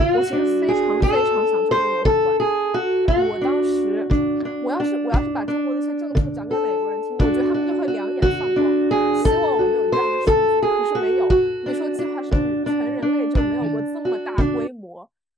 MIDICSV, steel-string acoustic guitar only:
0, 0, Header, 1, 2, 480
1, 0, Start_track
1, 0, Tempo, 684932
1, 2156, Time_signature, 12, 3, 24, 8
1, 10290, End_track
2, 0, Start_track
2, 0, Title_t, "Steel-string acoustic guitar"
2, 0, Program_c, 0, 25
2, 0, Note_on_c, 0, 50, 62
2, 0, Note_on_c, 0, 65, 84
2, 130, Note_off_c, 0, 65, 0
2, 130, Note_on_c, 0, 66, 84
2, 229, Note_on_c, 0, 62, 45
2, 421, Note_off_c, 0, 50, 0
2, 481, Note_on_c, 0, 68, 78
2, 703, Note_on_c, 0, 38, 67
2, 716, Note_off_c, 0, 68, 0
2, 723, Note_on_c, 0, 69, 96
2, 953, Note_off_c, 0, 66, 0
2, 1141, Note_off_c, 0, 38, 0
2, 1197, Note_off_c, 0, 69, 0
2, 1199, Note_on_c, 0, 72, 102
2, 1436, Note_off_c, 0, 72, 0
2, 1439, Note_on_c, 0, 50, 65
2, 1439, Note_on_c, 0, 69, 90
2, 1677, Note_off_c, 0, 69, 0
2, 1680, Note_on_c, 0, 68, 83
2, 1870, Note_off_c, 0, 50, 0
2, 1918, Note_off_c, 0, 68, 0
2, 1922, Note_on_c, 0, 66, 78
2, 2149, Note_off_c, 0, 66, 0
2, 2158, Note_on_c, 0, 66, 76
2, 2159, Note_on_c, 0, 38, 64
2, 2390, Note_off_c, 0, 62, 0
2, 2392, Note_on_c, 0, 62, 44
2, 2591, Note_off_c, 0, 38, 0
2, 2871, Note_on_c, 0, 50, 57
2, 2875, Note_off_c, 0, 62, 0
2, 2878, Note_on_c, 0, 62, 48
2, 3117, Note_off_c, 0, 62, 0
2, 3120, Note_on_c, 0, 62, 41
2, 3307, Note_off_c, 0, 50, 0
2, 3359, Note_off_c, 0, 62, 0
2, 3362, Note_on_c, 0, 62, 49
2, 3587, Note_on_c, 0, 38, 74
2, 3590, Note_off_c, 0, 62, 0
2, 3593, Note_on_c, 0, 62, 47
2, 3837, Note_off_c, 0, 62, 0
2, 3839, Note_on_c, 0, 62, 50
2, 4026, Note_off_c, 0, 38, 0
2, 4309, Note_on_c, 0, 50, 66
2, 4561, Note_off_c, 0, 66, 0
2, 4561, Note_on_c, 0, 69, 43
2, 4747, Note_off_c, 0, 50, 0
2, 5041, Note_on_c, 0, 38, 71
2, 5045, Note_off_c, 0, 62, 0
2, 5048, Note_on_c, 0, 62, 50
2, 5052, Note_on_c, 0, 66, 53
2, 5284, Note_off_c, 0, 66, 0
2, 5287, Note_on_c, 0, 66, 44
2, 5473, Note_off_c, 0, 38, 0
2, 5518, Note_off_c, 0, 66, 0
2, 5521, Note_on_c, 0, 66, 46
2, 5759, Note_off_c, 0, 66, 0
2, 5762, Note_on_c, 0, 66, 82
2, 5765, Note_on_c, 0, 50, 62
2, 5998, Note_off_c, 0, 62, 0
2, 6001, Note_on_c, 0, 62, 44
2, 6194, Note_off_c, 0, 50, 0
2, 6240, Note_off_c, 0, 69, 0
2, 6243, Note_on_c, 0, 68, 85
2, 6479, Note_on_c, 0, 38, 69
2, 6480, Note_off_c, 0, 68, 0
2, 6482, Note_on_c, 0, 69, 97
2, 6711, Note_off_c, 0, 66, 0
2, 6719, Note_on_c, 0, 66, 49
2, 6911, Note_off_c, 0, 38, 0
2, 6952, Note_off_c, 0, 69, 0
2, 6955, Note_on_c, 0, 72, 96
2, 7195, Note_on_c, 0, 50, 65
2, 7197, Note_off_c, 0, 72, 0
2, 7200, Note_on_c, 0, 69, 96
2, 7439, Note_off_c, 0, 69, 0
2, 7446, Note_on_c, 0, 68, 83
2, 7629, Note_off_c, 0, 50, 0
2, 7665, Note_off_c, 0, 66, 0
2, 7673, Note_on_c, 0, 66, 75
2, 7682, Note_off_c, 0, 68, 0
2, 7912, Note_off_c, 0, 66, 0
2, 7918, Note_on_c, 0, 38, 72
2, 7921, Note_on_c, 0, 66, 74
2, 8169, Note_off_c, 0, 62, 0
2, 8172, Note_on_c, 0, 62, 47
2, 8350, Note_off_c, 0, 38, 0
2, 8397, Note_off_c, 0, 62, 0
2, 8400, Note_on_c, 0, 62, 44
2, 8630, Note_on_c, 0, 50, 64
2, 8633, Note_off_c, 0, 62, 0
2, 8636, Note_on_c, 0, 62, 47
2, 8870, Note_off_c, 0, 62, 0
2, 8873, Note_on_c, 0, 62, 44
2, 9065, Note_off_c, 0, 50, 0
2, 9125, Note_off_c, 0, 62, 0
2, 9128, Note_on_c, 0, 62, 45
2, 9362, Note_on_c, 0, 38, 67
2, 9364, Note_off_c, 0, 62, 0
2, 9367, Note_on_c, 0, 62, 45
2, 9790, Note_off_c, 0, 38, 0
2, 9835, Note_off_c, 0, 66, 0
2, 9846, Note_on_c, 0, 66, 43
2, 10082, Note_on_c, 0, 50, 62
2, 10084, Note_off_c, 0, 62, 0
2, 10087, Note_on_c, 0, 62, 48
2, 10290, Note_off_c, 0, 50, 0
2, 10290, Note_off_c, 0, 62, 0
2, 10290, Note_off_c, 0, 66, 0
2, 10290, End_track
0, 0, End_of_file